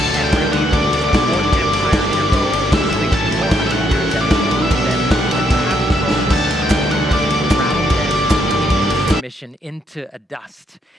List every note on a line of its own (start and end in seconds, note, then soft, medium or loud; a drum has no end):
0.00 0.10 D2 loud
0.00 0.30 D3 loud
0.00 0.32 F#3 loud
0.00 0.32 A3 loud
0.00 0.33 D4 loud
0.00 0.33 F#4 loud
0.00 0.34 A4 loud
0.00 1.50 B4 medium
0.00 0.21 A5 loud
0.00 1.50 A5 medium
0.00 1.48 D6 medium
0.14 0.30 D2 medium
0.14 ride medium
0.24 0.52 G5 loud
0.32 0.50 D2 loud
0.32 0.50 D3 medium
0.32 0.51 F#3 medium
0.32 0.51 A3 medium
0.32 0.51 D4 medium
0.32 0.52 F#4 loud
0.32 0.52 A4 loud
0.32 kick loud
0.32 snare loud
0.32 ride loud
0.52 0.71 D2 medium
0.52 0.71 D3 medium
0.52 0.71 F#3 medium
0.52 0.72 A3 medium
0.52 0.73 D4 loud
0.52 0.71 F#4 medium
0.52 0.73 A4 loud
0.52 0.73 F#5 medium
0.52 ride medium
0.72 0.90 D2 medium
0.72 1.10 D3 loud
0.72 1.10 F#3 loud
0.72 1.10 A3 loud
0.72 1.11 D4 loud
0.72 1.11 F#4 loud
0.72 1.12 A4 loud
0.72 1.00 D5 loud
0.72 kick loud
0.72 ride loud
0.93 1.10 D2 medium
0.93 ride medium
1.04 1.32 D5 loud
1.11 1.30 B2 loud
1.11 1.29 D3 medium
1.11 1.29 F#3 medium
1.11 1.30 A3 loud
1.11 1.30 D4 medium
1.11 1.31 F#4 loud
1.11 1.32 A4 medium
1.11 kick loud
1.11 snare loud
1.11 ride loud
1.30 1.50 F#1 medium
1.30 1.50 D3 medium
1.30 1.50 F#3 loud
1.30 1.50 A3 medium
1.30 1.50 D4 medium
1.30 1.51 F#4 medium
1.30 1.51 A4 loud
1.30 1.53 D5 loud
1.30 ride medium
1.48 1.89 G2 loud
1.48 1.90 D3 loud
1.48 1.91 G3 loud
1.48 1.91 A#3 loud
1.48 1.92 D4 loud
1.48 1.91 G4 loud
1.48 2.88 A#4 medium
1.48 2.88 G5 medium
1.48 2.88 D6 medium
1.53 1.87 G1 medium
1.53 1.92 A#4 loud
1.53 2.74 D5 loud
1.53 kick loud
1.53 ride loud
1.73 ride medium
1.91 2.09 G1 loud
1.91 2.09 G2 medium
1.91 2.10 D3 medium
1.91 2.10 G3 medium
1.91 2.10 A#3 medium
1.91 2.11 D4 medium
1.91 2.10 G4 medium
1.91 2.11 A#4 loud
1.91 kick loud
1.91 snare loud
1.91 ride loud
2.10 2.30 G1 medium
2.10 2.29 G2 medium
2.10 2.30 D3 medium
2.10 2.30 G3 medium
2.10 2.31 A#3 loud
2.10 2.31 D4 loud
2.10 2.31 G4 loud
2.10 2.32 A#4 loud
2.10 ride medium
2.30 2.70 G2 loud
2.30 2.49 G2 medium
2.30 2.70 D3 loud
2.30 2.71 G3 medium
2.30 2.71 A#3 loud
2.30 2.72 D4 loud
2.30 2.72 G4 loud
2.30 2.72 A#4 loud
2.30 kick loud
2.30 ride loud
2.52 2.69 G1 loud
2.52 ride medium
2.71 2.92 D2 medium
2.71 2.90 G2 medium
2.71 2.90 D3 medium
2.71 2.90 G3 medium
2.71 2.91 A#3 medium
2.71 2.91 D4 loud
2.71 2.91 G4 medium
2.71 2.91 A#4 medium
2.71 3.14 E5 loud
2.71 kick loud
2.71 snare loud
2.71 ride loud
2.90 3.08 A1 medium
2.90 3.10 A2 loud
2.90 3.12 E3 loud
2.90 3.11 A3 loud
2.90 3.11 C#4 loud
2.90 3.13 E4 loud
2.90 4.48 A4 medium
2.90 3.13 A4 loud
2.90 4.49 E5 medium
2.90 4.49 C#6 medium
2.90 ride medium
3.11 3.29 A1 medium
3.11 3.50 A2 loud
3.11 3.51 E3 loud
3.11 3.50 A3 loud
3.11 3.51 C#4 loud
3.11 3.51 E4 loud
3.11 3.51 A4 loud
3.11 3.43 A5 loud
3.11 kick loud
3.11 ride loud
3.31 3.48 A1 medium
3.31 ride medium
3.43 3.65 G5 loud
3.51 3.68 A1 loud
3.51 3.69 A2 medium
3.51 3.70 E3 medium
3.51 3.70 A3 loud
3.51 3.71 C#4 loud
3.51 3.72 E4 loud
3.51 3.72 A4 loud
3.51 kick loud
3.51 snare loud
3.51 ride loud
3.67 3.89 A2 loud
3.67 3.72 E5 medium
3.67 ride medium
3.71 3.88 A1 medium
3.71 3.89 E3 medium
3.71 3.90 A3 medium
3.71 3.90 C#4 medium
3.71 3.90 E4 loud
3.71 3.92 A4 loud
3.71 4.22 F#5 loud
3.90 4.08 A1 loud
3.90 4.28 A2 medium
3.90 4.29 E3 loud
3.90 4.29 A3 loud
3.90 4.30 C#4 loud
3.90 4.30 E4 loud
3.90 4.31 A4 loud
3.90 kick loud
3.90 ride loud
4.11 4.29 A1 loud
4.11 ride medium
4.21 4.62 D5 medium
4.30 4.48 G2 loud
4.30 4.49 A2 loud
4.30 4.49 E3 medium
4.30 4.49 A3 loud
4.30 4.49 C#4 loud
4.30 4.50 E4 loud
4.30 4.50 A4 loud
4.30 kick loud
4.30 snare loud
4.30 ride loud
4.49 4.68 B1 medium
4.49 4.70 B2 loud
4.49 4.71 G3 loud
4.49 4.72 B3 loud
4.49 4.72 D4 loud
4.49 4.69 G4 loud
4.49 6.27 B4 medium
4.49 4.71 B4 loud
4.49 6.27 G5 medium
4.49 6.28 E6 medium
4.49 ride medium
4.62 5.08 E5 loud
4.71 5.05 B1 loud
4.71 5.11 B2 loud
4.71 5.11 G3 loud
4.71 5.12 B3 loud
4.71 5.12 D4 loud
4.71 5.10 G4 loud
4.71 5.11 B4 loud
4.71 kick loud
4.71 ride loud
4.91 ride medium
5.11 5.28 B1 loud
5.11 5.30 B2 medium
5.11 5.31 G3 medium
5.11 5.32 B3 medium
5.11 5.32 D4 loud
5.11 5.30 G4 loud
5.11 5.32 B4 loud
5.11 5.31 F#5 loud
5.11 kick loud
5.11 snare loud
5.11 ride loud
5.31 5.49 B1 medium
5.31 5.50 B2 medium
5.31 5.51 G3 medium
5.31 5.51 B3 medium
5.31 5.52 D4 medium
5.31 5.50 G4 loud
5.31 5.51 B4 loud
5.31 5.87 E5 medium
5.31 ride medium
5.50 5.68 B2 loud
5.50 5.90 B2 medium
5.50 5.91 G3 medium
5.50 5.92 B3 loud
5.50 5.93 D4 loud
5.50 5.91 G4 loud
5.50 5.91 B4 loud
5.50 kick loud
5.50 ride loud
5.71 5.88 B1 loud
5.71 ride medium
5.90 6.08 F#1 loud
5.90 6.10 B2 medium
5.90 6.10 G3 medium
5.90 6.11 B3 loud
5.90 6.12 D4 loud
5.90 6.10 G4 medium
5.90 6.10 B4 loud
5.90 6.32 E5 medium
5.90 kick loud
5.90 snare medium
6.11 6.29 B1 medium
6.11 6.29 B2 medium
6.11 6.30 G3 loud
6.11 6.30 B3 medium
6.11 6.31 D4 medium
6.11 6.29 G4 medium
6.11 6.30 B4 medium
6.11 snare loud
6.27 6.48 D2 medium
6.27 6.69 D3 loud
6.27 7.87 B4 medium
6.27 7.87 A5 medium
6.27 7.87 D6 medium
6.27 kick loud
6.27 crash loud
6.31 6.70 F#3 loud
6.31 6.70 A3 loud
6.31 6.71 D4 loud
6.31 6.71 F#4 loud
6.31 6.72 A4 loud
6.31 6.62 A5 loud
6.51 6.68 D2 medium
6.51 ride medium
6.63 6.91 G5 loud
6.70 6.88 D2 loud
6.70 6.90 D3 medium
6.70 6.90 F#3 medium
6.70 6.90 A3 medium
6.70 6.91 D4 medium
6.70 6.91 F#4 loud
6.70 6.91 A4 loud
6.70 kick loud
6.70 snare loud
6.70 clap loud
6.70 ride loud
6.90 7.07 D2 medium
6.90 7.09 D3 medium
6.90 7.10 F#3 medium
6.90 7.10 A3 medium
6.90 7.10 D4 medium
6.90 7.11 F#4 loud
6.90 7.11 A4 loud
6.90 7.11 F#5 medium
6.90 ride medium
7.10 7.28 D2 loud
7.10 7.48 D3 loud
7.10 7.48 F#3 loud
7.10 7.48 A3 loud
7.10 7.49 D4 loud
7.10 7.52 F#4 loud
7.10 7.52 A4 loud
7.10 7.39 D5 medium
7.10 kick loud
7.10 ride loud
7.30 7.48 D2 loud
7.30 ride medium
7.44 7.73 D5 loud
7.49 7.68 B2 loud
7.49 7.69 D3 medium
7.49 7.69 F#3 loud
7.49 7.70 A3 loud
7.49 7.70 D4 loud
7.49 7.71 F#4 loud
7.49 kick loud
7.49 snare loud
7.49 clap loud
7.49 ride loud
7.53 7.71 A4 loud
7.70 7.88 F#1 medium
7.70 7.88 D3 medium
7.70 7.89 F#3 medium
7.70 7.89 A3 loud
7.70 7.89 D4 medium
7.70 7.90 F#4 medium
7.70 7.90 A4 loud
7.70 7.92 D5 medium
7.70 ride medium
7.89 8.25 G1 loud
7.89 8.28 G2 loud
7.89 8.29 D3 medium
7.89 8.29 G3 loud
7.89 8.29 A#3 loud
7.89 8.29 D4 loud
7.89 8.29 G4 loud
7.89 9.21 A#4 medium
7.89 8.30 A#4 loud
7.89 9.21 G5 medium
7.89 9.21 D6 medium
7.89 kick loud
7.89 ride loud
7.94 9.12 D5 medium
8.11 ride medium
8.29 8.48 G1 loud
8.29 8.48 G2 medium
8.29 8.49 D3 medium
8.29 8.50 G3 medium
8.29 8.50 A#3 loud
8.29 8.50 D4 loud
8.29 8.49 G4 medium
8.29 8.51 A#4 loud
8.29 kick loud
8.29 snare loud
8.29 clap loud
8.29 ride loud
8.49 8.68 G1 medium
8.49 8.69 G2 medium
8.49 8.70 D3 medium
8.49 8.69 G3 medium
8.49 8.70 A#3 medium
8.49 8.71 D4 loud
8.49 8.70 G4 loud
8.49 8.70 A#4 loud
8.49 ride medium
8.70 9.09 G2 loud
8.70 8.88 G2 medium
8.70 9.09 D3 loud
8.70 9.10 G3 loud
8.70 9.10 A#3 loud
8.70 9.10 D4 loud
8.70 9.09 G4 loud
8.70 9.10 A#4 loud
8.70 kick loud
8.70 ride loud
8.90 9.08 G1 loud
8.90 ride medium
9.08 9.21 A#1 loud
9.08 9.21 G2 loud
9.08 9.21 D3 medium
9.08 9.21 G3 loud
9.08 9.21 A#3 loud
9.08 9.21 D4 medium
9.08 9.21 G4 loud
9.08 9.21 A#4 loud
9.08 kick loud
9.08 snare loud
9.08 clap loud
9.08 ride loud
9.12 9.21 E5 medium